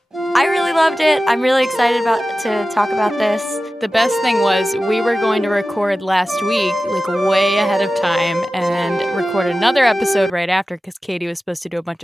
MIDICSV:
0, 0, Header, 1, 4, 480
1, 0, Start_track
1, 0, Tempo, 584795
1, 344, Time_signature, 2, 2, 24, 8
1, 8453, End_track
2, 0, Start_track
2, 0, Title_t, "Dizi"
2, 0, Program_c, 0, 73
2, 108, Note_on_c, 0, 77, 83
2, 350, Note_on_c, 0, 79, 97
2, 362, Note_off_c, 0, 77, 0
2, 704, Note_off_c, 0, 79, 0
2, 709, Note_on_c, 0, 77, 75
2, 837, Note_on_c, 0, 79, 85
2, 849, Note_off_c, 0, 77, 0
2, 1203, Note_off_c, 0, 79, 0
2, 1322, Note_on_c, 0, 84, 98
2, 1438, Note_on_c, 0, 82, 99
2, 1450, Note_off_c, 0, 84, 0
2, 1801, Note_on_c, 0, 79, 98
2, 1813, Note_off_c, 0, 82, 0
2, 2034, Note_on_c, 0, 77, 91
2, 2046, Note_off_c, 0, 79, 0
2, 2274, Note_on_c, 0, 79, 96
2, 2286, Note_off_c, 0, 77, 0
2, 2546, Note_on_c, 0, 74, 89
2, 2558, Note_off_c, 0, 79, 0
2, 3008, Note_off_c, 0, 74, 0
2, 3262, Note_on_c, 0, 84, 112
2, 3357, Note_off_c, 0, 84, 0
2, 3368, Note_on_c, 0, 82, 111
2, 3722, Note_on_c, 0, 79, 101
2, 3734, Note_off_c, 0, 82, 0
2, 3938, Note_off_c, 0, 79, 0
2, 3943, Note_on_c, 0, 77, 88
2, 4191, Note_on_c, 0, 79, 102
2, 4203, Note_off_c, 0, 77, 0
2, 4368, Note_on_c, 0, 77, 56
2, 4381, Note_off_c, 0, 79, 0
2, 4420, Note_on_c, 0, 74, 74
2, 4432, Note_off_c, 0, 77, 0
2, 4911, Note_off_c, 0, 74, 0
2, 5157, Note_on_c, 0, 86, 102
2, 5389, Note_on_c, 0, 84, 101
2, 5402, Note_off_c, 0, 86, 0
2, 5635, Note_off_c, 0, 84, 0
2, 5639, Note_on_c, 0, 84, 106
2, 5804, Note_on_c, 0, 89, 85
2, 5816, Note_off_c, 0, 84, 0
2, 5866, Note_on_c, 0, 86, 118
2, 5878, Note_off_c, 0, 89, 0
2, 6346, Note_on_c, 0, 82, 98
2, 6358, Note_off_c, 0, 86, 0
2, 6585, Note_on_c, 0, 84, 113
2, 6597, Note_off_c, 0, 82, 0
2, 6945, Note_off_c, 0, 84, 0
2, 7064, Note_on_c, 0, 84, 106
2, 7145, Note_off_c, 0, 84, 0
2, 7150, Note_on_c, 0, 84, 75
2, 7170, Note_on_c, 0, 82, 91
2, 7182, Note_off_c, 0, 84, 0
2, 7302, Note_on_c, 0, 79, 94
2, 7314, Note_off_c, 0, 82, 0
2, 7545, Note_on_c, 0, 77, 102
2, 7558, Note_off_c, 0, 79, 0
2, 7795, Note_on_c, 0, 79, 97
2, 7807, Note_off_c, 0, 77, 0
2, 8030, Note_off_c, 0, 79, 0
2, 8040, Note_on_c, 0, 79, 99
2, 8453, Note_off_c, 0, 79, 0
2, 8453, End_track
3, 0, Start_track
3, 0, Title_t, "Horsehead fiddle"
3, 0, Program_c, 1, 110
3, 105, Note_on_c, 1, 65, 80
3, 346, Note_on_c, 1, 67, 83
3, 358, Note_off_c, 1, 65, 0
3, 826, Note_off_c, 1, 67, 0
3, 831, Note_on_c, 1, 67, 59
3, 1175, Note_off_c, 1, 67, 0
3, 1324, Note_on_c, 1, 72, 84
3, 1445, Note_on_c, 1, 70, 89
3, 1458, Note_off_c, 1, 72, 0
3, 1803, Note_on_c, 1, 67, 77
3, 1815, Note_off_c, 1, 70, 0
3, 2281, Note_off_c, 1, 67, 0
3, 2286, Note_on_c, 1, 67, 85
3, 2520, Note_on_c, 1, 62, 78
3, 2533, Note_off_c, 1, 67, 0
3, 2995, Note_off_c, 1, 62, 0
3, 3225, Note_on_c, 1, 72, 92
3, 3329, Note_on_c, 1, 70, 90
3, 3341, Note_off_c, 1, 72, 0
3, 3697, Note_on_c, 1, 67, 80
3, 3709, Note_off_c, 1, 70, 0
3, 4182, Note_off_c, 1, 67, 0
3, 4191, Note_on_c, 1, 67, 80
3, 4434, Note_on_c, 1, 62, 69
3, 4446, Note_off_c, 1, 67, 0
3, 4918, Note_off_c, 1, 62, 0
3, 5158, Note_on_c, 1, 74, 93
3, 5396, Note_on_c, 1, 72, 83
3, 5408, Note_off_c, 1, 74, 0
3, 5631, Note_off_c, 1, 72, 0
3, 5636, Note_on_c, 1, 72, 84
3, 5882, Note_on_c, 1, 74, 101
3, 5894, Note_off_c, 1, 72, 0
3, 6575, Note_on_c, 1, 72, 86
3, 6587, Note_off_c, 1, 74, 0
3, 6940, Note_off_c, 1, 72, 0
3, 7059, Note_on_c, 1, 72, 99
3, 7537, Note_on_c, 1, 65, 83
3, 7549, Note_off_c, 1, 72, 0
3, 8010, Note_on_c, 1, 67, 91
3, 8022, Note_off_c, 1, 65, 0
3, 8453, Note_off_c, 1, 67, 0
3, 8453, End_track
4, 0, Start_track
4, 0, Title_t, "Xiao"
4, 0, Program_c, 2, 77
4, 111, Note_on_c, 2, 65, 82
4, 340, Note_on_c, 2, 67, 88
4, 352, Note_off_c, 2, 65, 0
4, 712, Note_on_c, 2, 65, 62
4, 724, Note_off_c, 2, 67, 0
4, 806, Note_off_c, 2, 65, 0
4, 811, Note_on_c, 2, 67, 70
4, 1164, Note_off_c, 2, 67, 0
4, 1304, Note_on_c, 2, 72, 80
4, 1424, Note_on_c, 2, 70, 83
4, 1437, Note_off_c, 2, 72, 0
4, 1790, Note_on_c, 2, 67, 79
4, 1803, Note_off_c, 2, 70, 0
4, 2047, Note_on_c, 2, 65, 74
4, 2059, Note_off_c, 2, 67, 0
4, 2286, Note_off_c, 2, 65, 0
4, 2297, Note_on_c, 2, 67, 77
4, 2537, Note_on_c, 2, 62, 77
4, 2549, Note_off_c, 2, 67, 0
4, 2599, Note_on_c, 2, 60, 68
4, 2611, Note_off_c, 2, 62, 0
4, 2655, Note_on_c, 2, 62, 76
4, 2668, Note_off_c, 2, 60, 0
4, 2888, Note_off_c, 2, 62, 0
4, 2892, Note_on_c, 2, 70, 68
4, 2996, Note_off_c, 2, 70, 0
4, 3256, Note_on_c, 2, 72, 94
4, 3372, Note_on_c, 2, 70, 96
4, 3385, Note_off_c, 2, 72, 0
4, 3709, Note_on_c, 2, 67, 88
4, 3722, Note_off_c, 2, 70, 0
4, 3964, Note_on_c, 2, 65, 85
4, 3976, Note_off_c, 2, 67, 0
4, 4195, Note_off_c, 2, 65, 0
4, 4200, Note_on_c, 2, 67, 77
4, 4449, Note_on_c, 2, 62, 53
4, 4462, Note_off_c, 2, 67, 0
4, 4503, Note_on_c, 2, 65, 53
4, 4516, Note_off_c, 2, 62, 0
4, 4569, Note_on_c, 2, 62, 52
4, 4581, Note_off_c, 2, 65, 0
4, 4652, Note_on_c, 2, 65, 49
4, 4664, Note_off_c, 2, 62, 0
4, 4713, Note_on_c, 2, 62, 63
4, 4725, Note_off_c, 2, 65, 0
4, 4924, Note_off_c, 2, 62, 0
4, 5119, Note_on_c, 2, 77, 71
4, 5177, Note_on_c, 2, 74, 85
4, 5189, Note_off_c, 2, 77, 0
4, 5655, Note_on_c, 2, 72, 89
4, 5667, Note_off_c, 2, 74, 0
4, 5898, Note_on_c, 2, 74, 102
4, 5910, Note_off_c, 2, 72, 0
4, 6265, Note_on_c, 2, 72, 90
4, 6278, Note_off_c, 2, 74, 0
4, 6381, Note_on_c, 2, 70, 86
4, 6393, Note_off_c, 2, 72, 0
4, 6604, Note_on_c, 2, 72, 99
4, 6616, Note_off_c, 2, 70, 0
4, 6955, Note_off_c, 2, 72, 0
4, 7060, Note_on_c, 2, 72, 81
4, 7277, Note_on_c, 2, 67, 92
4, 7290, Note_off_c, 2, 72, 0
4, 7525, Note_on_c, 2, 65, 81
4, 7538, Note_off_c, 2, 67, 0
4, 7776, Note_on_c, 2, 67, 80
4, 7789, Note_off_c, 2, 65, 0
4, 7809, Note_off_c, 2, 67, 0
4, 7814, Note_on_c, 2, 84, 34
4, 7840, Note_off_c, 2, 84, 0
4, 7844, Note_on_c, 2, 82, 40
4, 7875, Note_off_c, 2, 82, 0
4, 7880, Note_on_c, 2, 79, 43
4, 7902, Note_off_c, 2, 79, 0
4, 7907, Note_on_c, 2, 77, 44
4, 7920, Note_on_c, 2, 74, 48
4, 7924, Note_off_c, 2, 77, 0
4, 7970, Note_off_c, 2, 74, 0
4, 7975, Note_on_c, 2, 72, 51
4, 7992, Note_off_c, 2, 72, 0
4, 7997, Note_on_c, 2, 70, 50
4, 8007, Note_on_c, 2, 67, 77
4, 8013, Note_off_c, 2, 70, 0
4, 8453, Note_off_c, 2, 67, 0
4, 8453, End_track
0, 0, End_of_file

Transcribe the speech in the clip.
I really loved it. I'm really excited about to talk about this. The best thing was we were going to record last week, like way ahead of time, and record another episode right after because Katey was supposed to do a bunch